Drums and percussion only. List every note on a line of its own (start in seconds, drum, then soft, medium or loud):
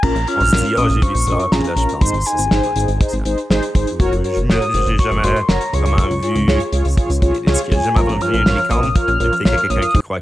0.03 kick loud
0.03 crash medium
0.16 closed hi-hat soft
0.27 closed hi-hat medium
0.40 closed hi-hat soft
0.53 snare loud
0.65 closed hi-hat medium
0.77 closed hi-hat medium
0.90 closed hi-hat soft
1.02 kick loud
1.02 closed hi-hat medium
1.15 closed hi-hat soft
1.27 closed hi-hat medium
1.40 closed hi-hat soft
1.52 snare loud
1.64 closed hi-hat medium
1.77 closed hi-hat medium
1.89 closed hi-hat medium
2.01 kick loud
2.01 closed hi-hat medium
2.14 closed hi-hat medium
2.26 closed hi-hat medium
2.39 closed hi-hat soft
2.51 snare loud
2.63 closed hi-hat medium
2.76 closed hi-hat medium
2.88 closed hi-hat medium
3.01 kick loud
3.01 closed hi-hat medium
3.13 closed hi-hat soft
3.25 closed hi-hat medium
3.38 closed hi-hat soft
3.50 snare loud
3.63 closed hi-hat medium
3.75 kick medium
3.75 closed hi-hat medium
3.87 closed hi-hat medium
4.00 kick loud
4.00 closed hi-hat medium
4.13 closed hi-hat soft
4.24 closed hi-hat medium
4.37 closed hi-hat soft
4.50 snare loud
4.62 closed hi-hat medium
4.74 closed hi-hat medium
4.87 closed hi-hat soft
4.99 kick loud
4.99 closed hi-hat medium
5.11 closed hi-hat soft
5.24 closed hi-hat medium
5.36 closed hi-hat soft
5.49 snare loud
5.61 closed hi-hat medium
5.73 closed hi-hat medium
5.86 closed hi-hat medium
5.98 kick loud
5.98 closed hi-hat medium
6.11 closed hi-hat soft
6.23 closed hi-hat medium
6.35 closed hi-hat soft
6.48 snare loud
6.60 closed hi-hat medium
6.72 closed hi-hat medium
6.85 closed hi-hat soft
6.97 kick loud
6.97 closed hi-hat medium
7.10 closed hi-hat soft
7.22 kick loud
7.22 closed hi-hat medium
7.35 closed hi-hat soft
7.47 snare loud
7.59 closed hi-hat medium
7.72 kick medium
7.72 closed hi-hat medium
7.84 closed hi-hat medium
7.96 kick loud
7.96 closed hi-hat medium
8.09 closed hi-hat medium
8.21 closed hi-hat medium
8.34 closed hi-hat soft
8.46 snare loud
8.58 closed hi-hat medium
8.71 closed hi-hat medium
8.83 closed hi-hat medium
8.95 kick loud
8.95 closed hi-hat medium
9.08 closed hi-hat soft
9.20 closed hi-hat medium
9.33 closed hi-hat soft
9.45 snare loud
9.58 closed hi-hat medium
9.70 closed hi-hat medium
9.82 closed hi-hat medium
9.95 kick loud
9.95 closed hi-hat medium